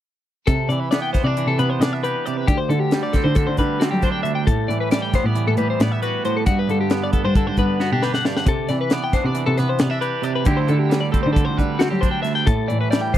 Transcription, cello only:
0, 0, Header, 1, 2, 480
1, 0, Start_track
1, 0, Tempo, 444115
1, 514, Time_signature, 9, 3, 24, 8
1, 14235, End_track
2, 0, Start_track
2, 0, Title_t, "Cello"
2, 0, Program_c, 0, 42
2, 510, Note_on_c, 0, 48, 71
2, 603, Note_off_c, 0, 48, 0
2, 739, Note_on_c, 0, 48, 73
2, 1199, Note_off_c, 0, 48, 0
2, 1333, Note_on_c, 0, 48, 85
2, 1431, Note_off_c, 0, 48, 0
2, 1582, Note_on_c, 0, 48, 79
2, 1677, Note_off_c, 0, 48, 0
2, 1711, Note_on_c, 0, 48, 80
2, 1893, Note_off_c, 0, 48, 0
2, 1939, Note_on_c, 0, 48, 86
2, 2126, Note_off_c, 0, 48, 0
2, 2678, Note_on_c, 0, 50, 79
2, 2857, Note_off_c, 0, 50, 0
2, 2908, Note_on_c, 0, 50, 89
2, 3364, Note_off_c, 0, 50, 0
2, 3506, Note_on_c, 0, 50, 82
2, 3599, Note_off_c, 0, 50, 0
2, 3749, Note_on_c, 0, 50, 73
2, 3840, Note_off_c, 0, 50, 0
2, 3875, Note_on_c, 0, 50, 84
2, 4146, Note_off_c, 0, 50, 0
2, 4238, Note_on_c, 0, 54, 80
2, 4417, Note_off_c, 0, 54, 0
2, 4835, Note_on_c, 0, 45, 73
2, 4924, Note_off_c, 0, 45, 0
2, 5061, Note_on_c, 0, 45, 76
2, 5520, Note_off_c, 0, 45, 0
2, 5662, Note_on_c, 0, 45, 86
2, 5756, Note_off_c, 0, 45, 0
2, 5907, Note_on_c, 0, 45, 79
2, 5999, Note_off_c, 0, 45, 0
2, 6019, Note_on_c, 0, 45, 83
2, 6205, Note_off_c, 0, 45, 0
2, 6267, Note_on_c, 0, 45, 91
2, 6450, Note_off_c, 0, 45, 0
2, 6989, Note_on_c, 0, 43, 78
2, 7171, Note_off_c, 0, 43, 0
2, 7217, Note_on_c, 0, 43, 81
2, 7678, Note_off_c, 0, 43, 0
2, 7818, Note_on_c, 0, 43, 85
2, 7914, Note_off_c, 0, 43, 0
2, 8071, Note_on_c, 0, 43, 77
2, 8163, Note_off_c, 0, 43, 0
2, 8186, Note_on_c, 0, 43, 80
2, 8461, Note_off_c, 0, 43, 0
2, 8563, Note_on_c, 0, 47, 75
2, 8741, Note_off_c, 0, 47, 0
2, 9142, Note_on_c, 0, 48, 81
2, 9237, Note_off_c, 0, 48, 0
2, 9392, Note_on_c, 0, 48, 79
2, 9848, Note_off_c, 0, 48, 0
2, 9987, Note_on_c, 0, 48, 84
2, 10081, Note_off_c, 0, 48, 0
2, 10234, Note_on_c, 0, 48, 86
2, 10325, Note_off_c, 0, 48, 0
2, 10356, Note_on_c, 0, 48, 80
2, 10537, Note_off_c, 0, 48, 0
2, 10598, Note_on_c, 0, 48, 82
2, 10779, Note_off_c, 0, 48, 0
2, 11309, Note_on_c, 0, 50, 84
2, 11494, Note_off_c, 0, 50, 0
2, 11555, Note_on_c, 0, 50, 82
2, 12011, Note_off_c, 0, 50, 0
2, 12169, Note_on_c, 0, 50, 89
2, 12255, Note_off_c, 0, 50, 0
2, 12410, Note_on_c, 0, 50, 73
2, 12496, Note_off_c, 0, 50, 0
2, 12518, Note_on_c, 0, 50, 76
2, 12790, Note_off_c, 0, 50, 0
2, 12871, Note_on_c, 0, 54, 76
2, 13055, Note_off_c, 0, 54, 0
2, 13470, Note_on_c, 0, 45, 82
2, 13563, Note_off_c, 0, 45, 0
2, 13731, Note_on_c, 0, 45, 78
2, 14181, Note_off_c, 0, 45, 0
2, 14235, End_track
0, 0, End_of_file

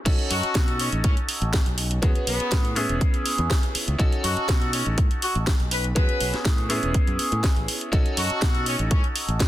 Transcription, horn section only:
0, 0, Header, 1, 2, 480
1, 0, Start_track
1, 0, Tempo, 491803
1, 58, Time_signature, 4, 2, 24, 8
1, 9249, End_track
2, 0, Start_track
2, 0, Title_t, "Horn section"
2, 0, Program_c, 0, 61
2, 297, Note_on_c, 0, 66, 95
2, 754, Note_off_c, 0, 66, 0
2, 775, Note_on_c, 0, 61, 87
2, 894, Note_off_c, 0, 61, 0
2, 1013, Note_on_c, 0, 61, 90
2, 1133, Note_off_c, 0, 61, 0
2, 2215, Note_on_c, 0, 59, 93
2, 2696, Note_off_c, 0, 59, 0
2, 4138, Note_on_c, 0, 66, 93
2, 4595, Note_off_c, 0, 66, 0
2, 4617, Note_on_c, 0, 61, 90
2, 4735, Note_off_c, 0, 61, 0
2, 5100, Note_on_c, 0, 66, 93
2, 5217, Note_off_c, 0, 66, 0
2, 5583, Note_on_c, 0, 71, 91
2, 5698, Note_off_c, 0, 71, 0
2, 5825, Note_on_c, 0, 71, 99
2, 6187, Note_off_c, 0, 71, 0
2, 7974, Note_on_c, 0, 66, 93
2, 8433, Note_off_c, 0, 66, 0
2, 8459, Note_on_c, 0, 61, 92
2, 8576, Note_off_c, 0, 61, 0
2, 8698, Note_on_c, 0, 61, 91
2, 8816, Note_off_c, 0, 61, 0
2, 9249, End_track
0, 0, End_of_file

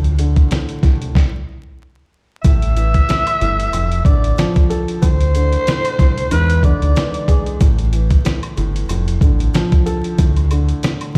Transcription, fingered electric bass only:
0, 0, Header, 1, 2, 480
1, 0, Start_track
1, 0, Key_signature, 0, "minor"
1, 0, Tempo, 645161
1, 1818, Time_signature, 4, 2, 24, 8
1, 8314, End_track
2, 0, Start_track
2, 0, Title_t, "Fingered electric bass"
2, 0, Program_c, 0, 33
2, 0, Note_on_c, 0, 38, 102
2, 288, Note_off_c, 0, 38, 0
2, 618, Note_on_c, 0, 36, 89
2, 813, Note_off_c, 0, 36, 0
2, 1820, Note_on_c, 0, 33, 101
2, 2208, Note_off_c, 0, 33, 0
2, 2541, Note_on_c, 0, 31, 88
2, 2734, Note_off_c, 0, 31, 0
2, 2780, Note_on_c, 0, 29, 104
2, 2974, Note_off_c, 0, 29, 0
2, 3013, Note_on_c, 0, 33, 90
2, 3210, Note_off_c, 0, 33, 0
2, 3741, Note_on_c, 0, 38, 104
2, 4129, Note_off_c, 0, 38, 0
2, 4458, Note_on_c, 0, 36, 92
2, 4653, Note_off_c, 0, 36, 0
2, 4700, Note_on_c, 0, 40, 105
2, 5003, Note_off_c, 0, 40, 0
2, 5075, Note_on_c, 0, 38, 93
2, 5160, Note_off_c, 0, 38, 0
2, 5661, Note_on_c, 0, 33, 110
2, 6049, Note_off_c, 0, 33, 0
2, 6380, Note_on_c, 0, 31, 88
2, 6574, Note_off_c, 0, 31, 0
2, 6620, Note_on_c, 0, 29, 103
2, 6814, Note_off_c, 0, 29, 0
2, 6853, Note_on_c, 0, 33, 95
2, 7050, Note_off_c, 0, 33, 0
2, 7580, Note_on_c, 0, 38, 105
2, 7968, Note_off_c, 0, 38, 0
2, 8314, End_track
0, 0, End_of_file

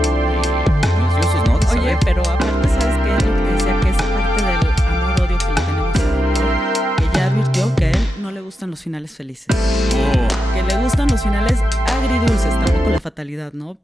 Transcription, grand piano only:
0, 0, Header, 1, 2, 480
1, 0, Start_track
1, 0, Tempo, 789474
1, 24, Time_signature, 4, 2, 24, 8
1, 7892, End_track
2, 0, Start_track
2, 0, Title_t, "Grand piano"
2, 0, Program_c, 0, 0
2, 0, Control_c, 0, 64, 127
2, 0, Note_on_c, 0, 53, 72
2, 0, Note_on_c, 0, 60, 63
2, 0, Note_on_c, 0, 62, 65
2, 0, Note_on_c, 0, 64, 64
2, 0, Note_on_c, 0, 69, 82
2, 1433, Note_off_c, 0, 53, 0
2, 1436, Note_off_c, 0, 60, 0
2, 1440, Note_off_c, 0, 62, 0
2, 1443, Note_off_c, 0, 64, 0
2, 1447, Note_off_c, 0, 69, 0
2, 1457, Note_on_c, 0, 55, 70
2, 1460, Note_on_c, 0, 60, 68
2, 1464, Note_on_c, 0, 62, 64
2, 1464, Note_on_c, 0, 84, 68
2, 1468, Note_on_c, 0, 64, 71
2, 1469, Note_on_c, 0, 70, 80
2, 1472, Control_c, 0, 64, 0
2, 1572, Control_c, 0, 64, 127
2, 1688, Note_off_c, 0, 84, 0
2, 1704, Note_on_c, 0, 76, 67
2, 1923, Note_off_c, 0, 55, 0
2, 1928, Note_off_c, 0, 76, 0
2, 1930, Note_off_c, 0, 60, 0
2, 1932, Note_on_c, 0, 55, 74
2, 1937, Note_off_c, 0, 62, 0
2, 1940, Note_on_c, 0, 60, 72
2, 1946, Note_off_c, 0, 64, 0
2, 1946, Note_on_c, 0, 62, 72
2, 1947, Note_off_c, 0, 70, 0
2, 1952, Control_c, 0, 64, 0
2, 1954, Note_on_c, 0, 65, 68
2, 1959, Note_on_c, 0, 69, 88
2, 2059, Control_c, 0, 64, 127
2, 3594, Note_off_c, 0, 55, 0
2, 3598, Note_off_c, 0, 60, 0
2, 3601, Note_off_c, 0, 62, 0
2, 3605, Note_off_c, 0, 65, 0
2, 3608, Note_off_c, 0, 69, 0
2, 3616, Note_on_c, 0, 55, 71
2, 3622, Note_on_c, 0, 60, 64
2, 3628, Note_on_c, 0, 62, 70
2, 3633, Control_c, 0, 64, 0
2, 3635, Note_on_c, 0, 64, 64
2, 3642, Note_on_c, 0, 70, 86
2, 3736, Control_c, 0, 64, 127
2, 4796, Note_off_c, 0, 55, 0
2, 4799, Note_off_c, 0, 60, 0
2, 4802, Note_off_c, 0, 62, 0
2, 4806, Note_off_c, 0, 64, 0
2, 4810, Note_off_c, 0, 70, 0
2, 4832, Control_c, 0, 64, 0
2, 5772, Note_on_c, 0, 55, 76
2, 5778, Note_on_c, 0, 57, 72
2, 5785, Note_on_c, 0, 59, 55
2, 5792, Note_on_c, 0, 64, 67
2, 5799, Note_on_c, 0, 69, 90
2, 5825, Note_on_c, 0, 60, 68
2, 5831, Note_off_c, 0, 59, 0
2, 5887, Control_c, 0, 64, 127
2, 7434, Note_off_c, 0, 55, 0
2, 7437, Note_off_c, 0, 57, 0
2, 7444, Note_off_c, 0, 64, 0
2, 7447, Note_off_c, 0, 69, 0
2, 7455, Note_off_c, 0, 60, 0
2, 7458, Note_on_c, 0, 55, 57
2, 7460, Note_on_c, 0, 57, 49
2, 7465, Note_on_c, 0, 60, 52
2, 7468, Note_on_c, 0, 64, 53
2, 7472, Note_on_c, 0, 67, 63
2, 7691, Note_off_c, 0, 60, 0
2, 7693, Note_on_c, 0, 53, 76
2, 7700, Note_on_c, 0, 60, 74
2, 7701, Note_off_c, 0, 55, 0
2, 7702, Note_off_c, 0, 57, 0
2, 7704, Note_off_c, 0, 64, 0
2, 7706, Note_on_c, 0, 62, 73
2, 7708, Note_off_c, 0, 67, 0
2, 7712, Control_c, 0, 64, 0
2, 7714, Note_on_c, 0, 64, 74
2, 7720, Note_on_c, 0, 69, 87
2, 7821, Control_c, 0, 64, 127
2, 7892, Note_off_c, 0, 53, 0
2, 7892, Note_off_c, 0, 60, 0
2, 7892, Note_off_c, 0, 62, 0
2, 7892, Note_off_c, 0, 64, 0
2, 7892, Note_off_c, 0, 69, 0
2, 7892, End_track
0, 0, End_of_file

